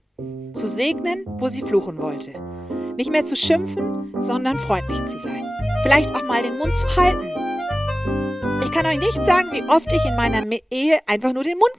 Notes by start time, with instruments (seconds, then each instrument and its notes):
0.19 upright piano C3
0.54 upright piano A#3 C4 D#4 G4
0.91 upright piano A#3 C4 D#4 G4
1.26 upright piano G#2
1.61 upright piano G#3 C4 D#4 G4
1.98 upright piano G#3 C4 D#4 G4
2.35 upright piano F2
2.70 upright piano G#3 C4 D#4 F4
3.05 upright piano G#3 C4 D#4 F4
3.43 upright piano G2
3.79 upright piano G3 C4 D4 G4
4.14 upright piano G3 B3 D4 G4
4.52 upright bass C2, accordion A#4
4.70 accordion C5
4.88 upright piano A#3 C4 D#4 G4, accordion D5
5.07 accordion D#5
5.23 upright piano A#3 C4 D#4 G4, accordion G5
5.41 accordion F5
5.59 upright bass G#1, accordion D#5
5.68 accordion F5
5.75 accordion D#5
5.93 upright piano G#3 C4 D#4 G4
6.13 accordion D5
6.29 upright piano G#3 C4 D#4 G4, accordion C5
6.64 upright bass F1, accordion A#4
6.83 accordion C5
6.99 upright piano G#3 C4 D#4 F4, accordion D5
7.18 accordion D#5
7.35 upright piano G#3 C4 D#4 F4, accordion G5
7.58 accordion F5
7.68 upright bass G1, accordion D5
7.88 accordion C5
8.05 upright piano G3 C4 D4 G4
8.41 upright bass G1, upright piano G3 B3 D4 G4, accordion B4
8.58 accordion D5
8.77 upright bass C2, accordion C5
8.95 accordion D5
9.15 upright piano A#3 C4 D#4 G4, accordion D#5
9.33 accordion F5
9.51 upright piano A#3 C4 D#4 G4, accordion G5
9.87 upright bass G#1, accordion D#5
10.06 accordion F5
10.23 upright piano G#3 C4 D#4 G4, accordion G5
10.40 accordion G#5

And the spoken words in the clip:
Zu segnen, wo sie fluchen wollte. Nicht mehr zu schimpfen, sondern freundlich zu sein. Vielleicht auch mal den Mund zu halten. Ich kann euch nicht sagen, wie oft ich in meiner Ehe einfach nur den Mund